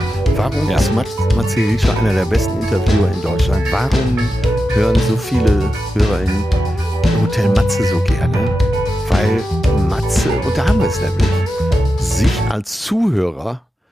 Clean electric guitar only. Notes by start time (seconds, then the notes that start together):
0.00 D4 G4 B4
0.13 D4 G4 B4
0.26 D4 A4 B4
0.40 muted clean electric guitar stroke
0.51 D4 A4 B4
0.66 D4 A4 B4
0.78 D4 A4 C#5
0.92 muted clean electric guitar stroke
1.05 muted clean electric guitar stroke
1.18 D4 A4 B4
1.31 muted clean electric guitar stroke
1.43 D4 A4 C#5
1.56 D4 A4 B4
1.69 muted clean electric guitar stroke
1.83 muted clean electric guitar stroke
1.96 D4 A4 B4
2.10 D4 A4 B4
2.22 muted clean electric guitar stroke
2.35 E4 A4 C#5
2.50 muted clean electric guitar stroke
2.62 E4 A4 C#5
2.75 E4 A4 C#5
2.88 E4 A4 E5
3.01 muted clean electric guitar stroke
3.14 muted clean electric guitar stroke
3.27 E4 A4 C#5
3.40 muted clean electric guitar stroke
3.53 E4 A4 E5
3.65 E4 A4 C#5
3.79 muted clean electric guitar stroke
3.91 muted clean electric guitar stroke
4.04 muted clean electric guitar stroke
4.17 E4 A4 C#5
4.30 E4 A4 C#5
4.42 D4 A4 B4
4.57 muted clean electric guitar stroke
4.69 D4 A4 B4
4.83 D4 A4 B4
4.96 D4 A4 C#5
5.08 muted clean electric guitar stroke
5.21 muted clean electric guitar stroke
5.34 D4 A4 B4
5.48 muted clean electric guitar stroke
5.61 D4 A4 C#5
5.73 D4 A4 B4
5.87 muted clean electric guitar stroke
6.00 muted clean electric guitar stroke
6.15 muted clean electric guitar stroke
6.28 D4 G4 B4
6.39 D4 G4 B4
6.52 D4 G4 B4
6.67 muted clean electric guitar stroke
6.79 D4 G4 B4
6.92 D4 G4 B4
7.05 D4 G4 C#5
7.19 muted clean electric guitar stroke
7.31 muted clean electric guitar stroke
7.43 D4 G4 B4
7.57 muted clean electric guitar stroke
7.69 D4 G4 C#5
7.83 D4 G4 B4
7.95 muted clean electric guitar stroke
8.09 muted clean electric guitar stroke
8.22 muted clean electric guitar stroke
8.34 D4 G4 B4
8.47 D4 G4 B4
8.60 muted clean electric guitar stroke
8.73 D4 A4 B4
8.86 D4 A4 B4
9.00 muted clean electric guitar stroke
9.12 muted clean electric guitar stroke
9.25 D4 A4 B4
9.38 muted clean electric guitar stroke
9.51 muted clean electric guitar stroke
9.64 D4 A4 B4
9.77 muted clean electric guitar stroke
9.90 muted clean electric guitar stroke
10.03 D4 A4 B4
10.16 muted clean electric guitar stroke
10.29 D4 A4 B4
10.42 D4 A4 B4
10.55 muted clean electric guitar stroke
10.68 muted clean electric guitar stroke
10.80 E4 A4 C#5
10.93 E4 A4 C#5
11.07 muted clean electric guitar stroke
11.20 muted clean electric guitar stroke
11.32 E4 A4 C#5
11.45 muted clean electric guitar stroke
11.58 muted clean electric guitar stroke
11.71 E4 A4 C#5
11.85 muted clean electric guitar stroke
11.98 muted clean electric guitar stroke
12.11 E4 A4 C#5
12.24 muted clean electric guitar stroke
12.37 E4 A4 C#5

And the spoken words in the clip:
Warum Ja. ist Mat- Matze Hilscher einer der besten Interviewer in Deutschland? Warum hören so viele HörerInnen Hotel Matze so gerne? Weil Matze, und da haben wir es nämlich, sich als Zuhörer